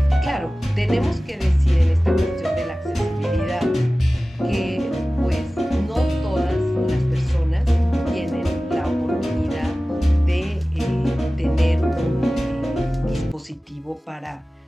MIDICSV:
0, 0, Header, 1, 5, 480
1, 0, Start_track
1, 0, Tempo, 391389
1, 1239, Time_signature, 4, 2, 24, 8
1, 16331, End_track
2, 0, Start_track
2, 0, Title_t, "Upright piano"
2, 0, Program_c, 0, 0
2, 0, Note_on_c, 0, 74, 86
2, 129, Note_off_c, 0, 74, 0
2, 144, Note_on_c, 0, 78, 94
2, 289, Note_off_c, 0, 78, 0
2, 323, Note_on_c, 0, 80, 84
2, 1087, Note_on_c, 0, 54, 78
2, 1098, Note_on_c, 0, 58, 71
2, 1099, Note_on_c, 0, 61, 76
2, 1102, Note_on_c, 0, 65, 85
2, 1227, Note_off_c, 0, 54, 0
2, 1233, Note_off_c, 0, 58, 0
2, 1234, Note_off_c, 0, 61, 0
2, 1235, Note_off_c, 0, 65, 0
2, 1689, Note_off_c, 0, 80, 0
2, 2525, Note_on_c, 0, 72, 93
2, 2528, Note_on_c, 0, 55, 83
2, 2531, Note_on_c, 0, 58, 74
2, 2541, Note_on_c, 0, 61, 73
2, 2546, Note_on_c, 0, 66, 96
2, 2667, Note_off_c, 0, 55, 0
2, 2668, Note_off_c, 0, 58, 0
2, 2673, Note_off_c, 0, 61, 0
2, 2676, Note_off_c, 0, 66, 0
2, 2677, Note_off_c, 0, 72, 0
2, 2713, Note_on_c, 0, 73, 85
2, 3002, Note_off_c, 0, 73, 0
2, 3005, Note_on_c, 0, 75, 125
2, 3156, Note_off_c, 0, 75, 0
2, 3189, Note_on_c, 0, 74, 89
2, 3480, Note_off_c, 0, 74, 0
2, 3496, Note_on_c, 0, 65, 74
2, 3642, Note_off_c, 0, 65, 0
2, 3667, Note_on_c, 0, 68, 91
2, 3959, Note_off_c, 0, 68, 0
2, 3973, Note_on_c, 0, 72, 98
2, 4120, Note_off_c, 0, 72, 0
2, 4153, Note_on_c, 0, 74, 98
2, 4425, Note_on_c, 0, 56, 73
2, 4434, Note_on_c, 0, 61, 69
2, 4434, Note_on_c, 0, 62, 64
2, 4442, Note_off_c, 0, 74, 0
2, 4444, Note_on_c, 0, 66, 99
2, 4538, Note_off_c, 0, 66, 0
2, 4574, Note_off_c, 0, 56, 0
2, 4579, Note_off_c, 0, 61, 0
2, 4579, Note_off_c, 0, 62, 0
2, 5385, Note_on_c, 0, 56, 64
2, 5393, Note_on_c, 0, 60, 59
2, 5397, Note_on_c, 0, 61, 61
2, 5405, Note_on_c, 0, 65, 70
2, 5542, Note_on_c, 0, 58, 69
2, 5567, Note_on_c, 0, 53, 54
2, 5615, Note_off_c, 0, 58, 0
2, 5637, Note_off_c, 0, 53, 0
2, 5839, Note_off_c, 0, 61, 0
2, 5857, Note_on_c, 0, 61, 74
2, 5887, Note_on_c, 0, 58, 55
2, 6000, Note_off_c, 0, 56, 0
2, 6004, Note_off_c, 0, 60, 0
2, 6010, Note_off_c, 0, 65, 0
2, 6016, Note_off_c, 0, 61, 0
2, 6017, Note_on_c, 0, 63, 76
2, 6029, Note_off_c, 0, 58, 0
2, 6047, Note_on_c, 0, 58, 60
2, 6338, Note_off_c, 0, 58, 0
2, 6352, Note_on_c, 0, 61, 76
2, 6355, Note_off_c, 0, 63, 0
2, 6383, Note_on_c, 0, 58, 58
2, 6413, Note_off_c, 0, 61, 0
2, 6444, Note_off_c, 0, 58, 0
2, 6509, Note_on_c, 0, 63, 83
2, 6532, Note_on_c, 0, 58, 61
2, 6582, Note_off_c, 0, 63, 0
2, 6602, Note_off_c, 0, 58, 0
2, 6828, Note_on_c, 0, 65, 85
2, 6848, Note_on_c, 0, 61, 68
2, 6976, Note_off_c, 0, 61, 0
2, 6983, Note_off_c, 0, 65, 0
2, 6995, Note_on_c, 0, 61, 79
2, 7013, Note_on_c, 0, 58, 61
2, 7067, Note_off_c, 0, 61, 0
2, 7083, Note_off_c, 0, 58, 0
2, 7309, Note_on_c, 0, 63, 108
2, 7323, Note_on_c, 0, 60, 74
2, 7767, Note_off_c, 0, 60, 0
2, 7797, Note_on_c, 0, 65, 85
2, 7807, Note_on_c, 0, 61, 65
2, 7808, Note_off_c, 0, 63, 0
2, 7949, Note_off_c, 0, 65, 0
2, 7954, Note_off_c, 0, 61, 0
2, 7966, Note_on_c, 0, 66, 83
2, 7974, Note_on_c, 0, 63, 63
2, 8273, Note_off_c, 0, 63, 0
2, 8276, Note_on_c, 0, 54, 70
2, 8285, Note_on_c, 0, 58, 58
2, 8289, Note_on_c, 0, 60, 64
2, 8292, Note_on_c, 0, 63, 72
2, 8424, Note_off_c, 0, 54, 0
2, 8428, Note_off_c, 0, 58, 0
2, 8431, Note_off_c, 0, 60, 0
2, 8432, Note_off_c, 0, 63, 0
2, 8713, Note_off_c, 0, 66, 0
2, 9404, Note_on_c, 0, 58, 74
2, 9414, Note_on_c, 0, 53, 61
2, 9705, Note_off_c, 0, 53, 0
2, 9720, Note_on_c, 0, 61, 85
2, 9721, Note_off_c, 0, 58, 0
2, 9740, Note_on_c, 0, 58, 62
2, 9871, Note_on_c, 0, 63, 82
2, 9872, Note_off_c, 0, 61, 0
2, 9882, Note_off_c, 0, 58, 0
2, 9887, Note_on_c, 0, 53, 58
2, 9891, Note_on_c, 0, 60, 65
2, 9893, Note_on_c, 0, 56, 54
2, 10173, Note_off_c, 0, 63, 0
2, 10183, Note_off_c, 0, 60, 0
2, 10200, Note_on_c, 0, 61, 75
2, 10221, Note_on_c, 0, 58, 61
2, 10352, Note_off_c, 0, 61, 0
2, 10358, Note_on_c, 0, 63, 86
2, 10363, Note_off_c, 0, 58, 0
2, 10383, Note_on_c, 0, 60, 64
2, 10620, Note_off_c, 0, 53, 0
2, 10623, Note_off_c, 0, 56, 0
2, 10670, Note_off_c, 0, 60, 0
2, 10677, Note_on_c, 0, 65, 94
2, 10689, Note_off_c, 0, 63, 0
2, 10702, Note_on_c, 0, 61, 68
2, 10837, Note_on_c, 0, 63, 86
2, 10844, Note_off_c, 0, 61, 0
2, 10847, Note_off_c, 0, 65, 0
2, 10861, Note_on_c, 0, 59, 70
2, 11145, Note_on_c, 0, 65, 92
2, 11149, Note_off_c, 0, 59, 0
2, 11164, Note_off_c, 0, 63, 0
2, 11167, Note_on_c, 0, 55, 61
2, 11168, Note_on_c, 0, 56, 53
2, 11173, Note_on_c, 0, 61, 72
2, 11179, Note_on_c, 0, 59, 54
2, 11183, Note_on_c, 0, 63, 67
2, 11206, Note_off_c, 0, 65, 0
2, 11234, Note_off_c, 0, 61, 0
2, 11305, Note_off_c, 0, 63, 0
2, 11311, Note_off_c, 0, 55, 0
2, 11311, Note_off_c, 0, 56, 0
2, 11317, Note_off_c, 0, 59, 0
2, 11323, Note_on_c, 0, 63, 87
2, 11341, Note_on_c, 0, 59, 66
2, 11629, Note_off_c, 0, 59, 0
2, 11629, Note_on_c, 0, 61, 78
2, 11651, Note_off_c, 0, 63, 0
2, 11659, Note_on_c, 0, 58, 63
2, 11690, Note_off_c, 0, 61, 0
2, 11720, Note_off_c, 0, 58, 0
2, 11802, Note_on_c, 0, 62, 72
2, 11832, Note_on_c, 0, 58, 55
2, 12126, Note_off_c, 0, 62, 0
2, 12126, Note_on_c, 0, 53, 60
2, 12135, Note_on_c, 0, 56, 56
2, 12137, Note_on_c, 0, 60, 57
2, 12144, Note_on_c, 0, 62, 68
2, 12567, Note_off_c, 0, 58, 0
2, 12734, Note_off_c, 0, 53, 0
2, 12739, Note_off_c, 0, 56, 0
2, 12739, Note_off_c, 0, 60, 0
2, 12743, Note_off_c, 0, 62, 0
2, 13230, Note_on_c, 0, 58, 78
2, 13264, Note_on_c, 0, 54, 59
2, 13547, Note_on_c, 0, 61, 83
2, 13550, Note_off_c, 0, 54, 0
2, 13553, Note_off_c, 0, 58, 0
2, 13571, Note_on_c, 0, 58, 64
2, 13609, Note_off_c, 0, 61, 0
2, 13633, Note_off_c, 0, 58, 0
2, 13706, Note_on_c, 0, 63, 82
2, 13733, Note_on_c, 0, 58, 67
2, 13779, Note_off_c, 0, 63, 0
2, 13803, Note_off_c, 0, 58, 0
2, 14032, Note_on_c, 0, 61, 80
2, 14057, Note_on_c, 0, 58, 62
2, 14093, Note_off_c, 0, 61, 0
2, 14118, Note_off_c, 0, 58, 0
2, 14194, Note_on_c, 0, 63, 85
2, 14215, Note_on_c, 0, 58, 66
2, 14503, Note_on_c, 0, 65, 95
2, 14505, Note_off_c, 0, 58, 0
2, 14525, Note_on_c, 0, 61, 73
2, 14526, Note_off_c, 0, 63, 0
2, 14672, Note_on_c, 0, 60, 84
2, 14674, Note_off_c, 0, 61, 0
2, 14680, Note_off_c, 0, 65, 0
2, 14692, Note_off_c, 0, 60, 0
2, 14692, Note_on_c, 0, 54, 65
2, 14694, Note_on_c, 0, 51, 61
2, 14708, Note_on_c, 0, 58, 54
2, 14711, Note_on_c, 0, 60, 63
2, 14974, Note_off_c, 0, 51, 0
2, 14981, Note_off_c, 0, 58, 0
2, 14982, Note_off_c, 0, 60, 0
2, 14983, Note_off_c, 0, 54, 0
2, 14997, Note_on_c, 0, 61, 110
2, 15024, Note_on_c, 0, 58, 71
2, 15459, Note_off_c, 0, 58, 0
2, 15480, Note_on_c, 0, 63, 82
2, 15492, Note_off_c, 0, 61, 0
2, 15493, Note_on_c, 0, 60, 68
2, 15635, Note_off_c, 0, 60, 0
2, 15647, Note_off_c, 0, 63, 0
2, 15648, Note_on_c, 0, 65, 77
2, 15654, Note_on_c, 0, 60, 59
2, 15972, Note_on_c, 0, 51, 63
2, 15979, Note_off_c, 0, 60, 0
2, 15982, Note_on_c, 0, 53, 59
2, 15992, Note_on_c, 0, 57, 59
2, 15997, Note_on_c, 0, 60, 70
2, 16331, Note_off_c, 0, 51, 0
2, 16331, Note_off_c, 0, 53, 0
2, 16331, Note_off_c, 0, 57, 0
2, 16331, Note_off_c, 0, 60, 0
2, 16331, Note_off_c, 0, 65, 0
2, 16331, End_track
3, 0, Start_track
3, 0, Title_t, "Upright bass"
3, 0, Program_c, 1, 32
3, 0, Note_on_c, 1, 37, 91
3, 267, Note_off_c, 1, 37, 0
3, 279, Note_on_c, 1, 34, 91
3, 744, Note_off_c, 1, 34, 0
3, 766, Note_on_c, 1, 32, 93
3, 1228, Note_off_c, 1, 32, 0
3, 1243, Note_on_c, 1, 39, 91
3, 1535, Note_off_c, 1, 39, 0
3, 1721, Note_on_c, 1, 37, 104
3, 2184, Note_off_c, 1, 37, 0
3, 2196, Note_on_c, 1, 40, 93
3, 2661, Note_off_c, 1, 40, 0
3, 2679, Note_on_c, 1, 42, 95
3, 3142, Note_off_c, 1, 42, 0
3, 3150, Note_on_c, 1, 41, 89
3, 3618, Note_off_c, 1, 41, 0
3, 3632, Note_on_c, 1, 44, 103
3, 4099, Note_off_c, 1, 44, 0
3, 4106, Note_on_c, 1, 42, 94
3, 4576, Note_off_c, 1, 42, 0
3, 4581, Note_on_c, 1, 47, 93
3, 5054, Note_off_c, 1, 47, 0
3, 5069, Note_on_c, 1, 46, 76
3, 5528, Note_off_c, 1, 46, 0
3, 5536, Note_on_c, 1, 44, 80
3, 5840, Note_off_c, 1, 44, 0
3, 6025, Note_on_c, 1, 37, 77
3, 6497, Note_off_c, 1, 37, 0
3, 6514, Note_on_c, 1, 41, 80
3, 6811, Note_off_c, 1, 41, 0
3, 6997, Note_on_c, 1, 39, 77
3, 7464, Note_off_c, 1, 39, 0
3, 7475, Note_on_c, 1, 37, 83
3, 7944, Note_off_c, 1, 37, 0
3, 7957, Note_on_c, 1, 32, 79
3, 8425, Note_off_c, 1, 32, 0
3, 8441, Note_on_c, 1, 36, 82
3, 8908, Note_off_c, 1, 36, 0
3, 8918, Note_on_c, 1, 37, 83
3, 9387, Note_off_c, 1, 37, 0
3, 9400, Note_on_c, 1, 39, 86
3, 9867, Note_off_c, 1, 39, 0
3, 9883, Note_on_c, 1, 41, 79
3, 10349, Note_off_c, 1, 41, 0
3, 10362, Note_on_c, 1, 42, 82
3, 10829, Note_off_c, 1, 42, 0
3, 10836, Note_on_c, 1, 41, 77
3, 11306, Note_off_c, 1, 41, 0
3, 11330, Note_on_c, 1, 44, 82
3, 11483, Note_on_c, 1, 41, 53
3, 11502, Note_off_c, 1, 44, 0
3, 11632, Note_off_c, 1, 41, 0
3, 11639, Note_on_c, 1, 39, 56
3, 11791, Note_off_c, 1, 39, 0
3, 11804, Note_on_c, 1, 41, 77
3, 12270, Note_off_c, 1, 41, 0
3, 12280, Note_on_c, 1, 38, 78
3, 12748, Note_off_c, 1, 38, 0
3, 12764, Note_on_c, 1, 39, 76
3, 13230, Note_off_c, 1, 39, 0
3, 13248, Note_on_c, 1, 36, 88
3, 13712, Note_off_c, 1, 36, 0
3, 13725, Note_on_c, 1, 37, 78
3, 14190, Note_off_c, 1, 37, 0
3, 14201, Note_on_c, 1, 39, 79
3, 14667, Note_off_c, 1, 39, 0
3, 14682, Note_on_c, 1, 36, 78
3, 14978, Note_off_c, 1, 36, 0
3, 15168, Note_on_c, 1, 34, 84
3, 15630, Note_off_c, 1, 34, 0
3, 15652, Note_on_c, 1, 29, 82
3, 16111, Note_off_c, 1, 29, 0
3, 16121, Note_on_c, 1, 33, 85
3, 16331, Note_off_c, 1, 33, 0
3, 16331, End_track
4, 0, Start_track
4, 0, Title_t, "Muted upright bass strokes"
4, 1558, Note_on_c, 9, 29, 44
4, 1681, Note_off_c, 9, 29, 0
4, 5869, Note_on_c, 9, 29, 35
4, 5991, Note_off_c, 9, 29, 0
4, 6825, Note_on_c, 9, 29, 39
4, 6948, Note_off_c, 9, 29, 0
4, 15001, Note_on_c, 9, 29, 38
4, 15124, Note_off_c, 9, 29, 0
4, 16331, End_track
5, 0, Start_track
5, 0, Title_t, "Drums"
5, 119, Note_on_c, 9, 38, 45
5, 241, Note_off_c, 9, 38, 0
5, 285, Note_on_c, 9, 25, 49
5, 285, Note_on_c, 9, 38, 51
5, 408, Note_off_c, 9, 38, 0
5, 757, Note_on_c, 9, 44, 57
5, 762, Note_on_c, 9, 38, 70
5, 880, Note_off_c, 9, 44, 0
5, 884, Note_off_c, 9, 38, 0
5, 1081, Note_on_c, 9, 38, 48
5, 1204, Note_off_c, 9, 38, 0
5, 1249, Note_off_c, 9, 25, 0
5, 1249, Note_on_c, 9, 25, 52
5, 1249, Note_on_c, 9, 38, 54
5, 1372, Note_off_c, 9, 38, 0
5, 1719, Note_on_c, 9, 44, 60
5, 1723, Note_on_c, 9, 38, 72
5, 1841, Note_off_c, 9, 44, 0
5, 1846, Note_off_c, 9, 38, 0
5, 2038, Note_on_c, 9, 38, 46
5, 2161, Note_off_c, 9, 38, 0
5, 2205, Note_off_c, 9, 25, 0
5, 2205, Note_on_c, 9, 25, 48
5, 2205, Note_on_c, 9, 38, 54
5, 2327, Note_off_c, 9, 38, 0
5, 2662, Note_on_c, 9, 44, 63
5, 2667, Note_on_c, 9, 38, 75
5, 2785, Note_off_c, 9, 44, 0
5, 2790, Note_off_c, 9, 38, 0
5, 2981, Note_on_c, 9, 38, 49
5, 3104, Note_off_c, 9, 38, 0
5, 3144, Note_off_c, 9, 25, 0
5, 3144, Note_on_c, 9, 25, 54
5, 3144, Note_on_c, 9, 38, 52
5, 3266, Note_off_c, 9, 38, 0
5, 3614, Note_on_c, 9, 44, 69
5, 3619, Note_on_c, 9, 38, 76
5, 3736, Note_off_c, 9, 44, 0
5, 3741, Note_off_c, 9, 38, 0
5, 3943, Note_on_c, 9, 38, 46
5, 4066, Note_off_c, 9, 38, 0
5, 4268, Note_on_c, 9, 38, 67
5, 4390, Note_off_c, 9, 38, 0
5, 4425, Note_on_c, 9, 47, 92
5, 4547, Note_off_c, 9, 47, 0
5, 4585, Note_on_c, 9, 44, 59
5, 4590, Note_on_c, 9, 38, 65
5, 4708, Note_off_c, 9, 44, 0
5, 4713, Note_off_c, 9, 38, 0
5, 4904, Note_on_c, 9, 36, 81
5, 4907, Note_on_c, 9, 49, 93
5, 5026, Note_off_c, 9, 36, 0
5, 5029, Note_off_c, 9, 49, 0
5, 5075, Note_off_c, 9, 25, 0
5, 5075, Note_on_c, 9, 25, 50
5, 5075, Note_on_c, 9, 38, 41
5, 5198, Note_off_c, 9, 38, 0
5, 5548, Note_on_c, 9, 44, 49
5, 5553, Note_on_c, 9, 38, 54
5, 5670, Note_off_c, 9, 44, 0
5, 5675, Note_off_c, 9, 38, 0
5, 5873, Note_on_c, 9, 38, 37
5, 5996, Note_off_c, 9, 38, 0
5, 6033, Note_off_c, 9, 25, 0
5, 6033, Note_on_c, 9, 25, 45
5, 6033, Note_on_c, 9, 38, 38
5, 6156, Note_off_c, 9, 38, 0
5, 6512, Note_on_c, 9, 44, 54
5, 6517, Note_on_c, 9, 38, 55
5, 6635, Note_off_c, 9, 44, 0
5, 6640, Note_off_c, 9, 38, 0
5, 6841, Note_on_c, 9, 38, 37
5, 6963, Note_off_c, 9, 38, 0
5, 6995, Note_off_c, 9, 25, 0
5, 6995, Note_on_c, 9, 25, 43
5, 6995, Note_on_c, 9, 38, 41
5, 7118, Note_off_c, 9, 38, 0
5, 7312, Note_on_c, 9, 36, 76
5, 7314, Note_on_c, 9, 51, 70
5, 7435, Note_off_c, 9, 36, 0
5, 7437, Note_off_c, 9, 51, 0
5, 7467, Note_on_c, 9, 44, 63
5, 7589, Note_off_c, 9, 44, 0
5, 7798, Note_on_c, 9, 38, 38
5, 7920, Note_off_c, 9, 38, 0
5, 7957, Note_off_c, 9, 25, 0
5, 7957, Note_on_c, 9, 25, 40
5, 7957, Note_on_c, 9, 38, 39
5, 8080, Note_off_c, 9, 38, 0
5, 8435, Note_on_c, 9, 44, 47
5, 8440, Note_on_c, 9, 38, 57
5, 8558, Note_off_c, 9, 44, 0
5, 8562, Note_off_c, 9, 38, 0
5, 8756, Note_on_c, 9, 38, 37
5, 8879, Note_off_c, 9, 38, 0
5, 8915, Note_off_c, 9, 25, 0
5, 8915, Note_on_c, 9, 25, 44
5, 8915, Note_on_c, 9, 38, 41
5, 9037, Note_off_c, 9, 38, 0
5, 9397, Note_on_c, 9, 44, 55
5, 9402, Note_on_c, 9, 38, 59
5, 9520, Note_off_c, 9, 44, 0
5, 9525, Note_off_c, 9, 38, 0
5, 9720, Note_on_c, 9, 38, 38
5, 9842, Note_off_c, 9, 38, 0
5, 9883, Note_off_c, 9, 25, 0
5, 9883, Note_on_c, 9, 25, 44
5, 9883, Note_on_c, 9, 38, 40
5, 10005, Note_off_c, 9, 38, 0
5, 10357, Note_on_c, 9, 44, 54
5, 10362, Note_on_c, 9, 38, 55
5, 10480, Note_off_c, 9, 44, 0
5, 10485, Note_off_c, 9, 38, 0
5, 10679, Note_on_c, 9, 38, 38
5, 10802, Note_off_c, 9, 38, 0
5, 10841, Note_off_c, 9, 25, 0
5, 10841, Note_on_c, 9, 25, 47
5, 10841, Note_on_c, 9, 38, 43
5, 10963, Note_off_c, 9, 38, 0
5, 11311, Note_on_c, 9, 44, 61
5, 11316, Note_on_c, 9, 38, 59
5, 11433, Note_off_c, 9, 44, 0
5, 11438, Note_off_c, 9, 38, 0
5, 11644, Note_on_c, 9, 38, 37
5, 11767, Note_off_c, 9, 38, 0
5, 11807, Note_off_c, 9, 25, 0
5, 11807, Note_on_c, 9, 25, 44
5, 11807, Note_on_c, 9, 38, 41
5, 11930, Note_off_c, 9, 38, 0
5, 12281, Note_on_c, 9, 44, 61
5, 12285, Note_on_c, 9, 38, 56
5, 12403, Note_off_c, 9, 44, 0
5, 12408, Note_off_c, 9, 38, 0
5, 12610, Note_on_c, 9, 38, 36
5, 12733, Note_off_c, 9, 38, 0
5, 12760, Note_off_c, 9, 25, 0
5, 12760, Note_on_c, 9, 25, 48
5, 12760, Note_on_c, 9, 38, 40
5, 12882, Note_off_c, 9, 38, 0
5, 13238, Note_on_c, 9, 44, 53
5, 13243, Note_on_c, 9, 38, 54
5, 13360, Note_off_c, 9, 44, 0
5, 13365, Note_off_c, 9, 38, 0
5, 13555, Note_on_c, 9, 38, 38
5, 13678, Note_off_c, 9, 38, 0
5, 13715, Note_off_c, 9, 25, 0
5, 13715, Note_on_c, 9, 25, 44
5, 13715, Note_on_c, 9, 38, 41
5, 13838, Note_off_c, 9, 38, 0
5, 14191, Note_on_c, 9, 44, 58
5, 14196, Note_on_c, 9, 38, 57
5, 14314, Note_off_c, 9, 44, 0
5, 14319, Note_off_c, 9, 38, 0
5, 14679, Note_off_c, 9, 25, 0
5, 14679, Note_on_c, 9, 25, 46
5, 14679, Note_on_c, 9, 38, 42
5, 14801, Note_off_c, 9, 38, 0
5, 14997, Note_on_c, 9, 38, 35
5, 15120, Note_off_c, 9, 38, 0
5, 15159, Note_on_c, 9, 44, 55
5, 15163, Note_on_c, 9, 38, 60
5, 15281, Note_off_c, 9, 44, 0
5, 15286, Note_off_c, 9, 38, 0
5, 15483, Note_on_c, 9, 38, 36
5, 15606, Note_off_c, 9, 38, 0
5, 15645, Note_off_c, 9, 25, 0
5, 15645, Note_on_c, 9, 25, 52
5, 15645, Note_on_c, 9, 38, 41
5, 15767, Note_off_c, 9, 38, 0
5, 16115, Note_on_c, 9, 44, 55
5, 16119, Note_on_c, 9, 38, 56
5, 16237, Note_off_c, 9, 44, 0
5, 16242, Note_off_c, 9, 38, 0
5, 16331, Note_off_c, 9, 25, 0
5, 16331, End_track
0, 0, End_of_file